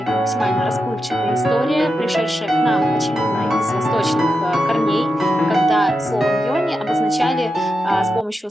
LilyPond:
<<
  \new Staff \with { instrumentName = "Grand piano" } { \time 3/4 \key e \major \tempo 4 = 88 << { fis''8 gis''4 fis''8 cis''8 b'8 | e''8 fis''8 gis''8 b''8 cis'''8 a''8 | b''8 cis'''4 b''8 fis''8 e''8 | dis''8 e''8 fis''8 gis''8 a''8 fis''8 | } \\ { cis'2. | e'2 r4 | gis'2. | gis'2 r4 | } >> }
  \new Staff \with { instrumentName = "Grand piano" } { \clef bass \time 3/4 \key e \major a,8 b,16 cis16 b,8 a,16 b,16 cis16 dis16 e16 fis16 | e8 dis16 cis16 b,8 a,16 gis,16 a,16 b,16 cis16 dis16 | e8 cis16 dis16 e8 fis16 e16 dis8 cis16 b,16 | cis4 dis8 e8 fis8 a,8 | }
>>